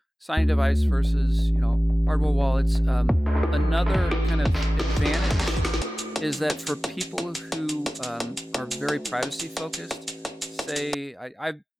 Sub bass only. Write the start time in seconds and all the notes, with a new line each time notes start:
0.36 D2
0.87 A1
2.24 A1
3.09 D2
3.60 A1
4.97 A1
5.82 D2
6.33 A1
7.69 A1
8.54 D2
9.05 A1
10.42 A1
10.76 A1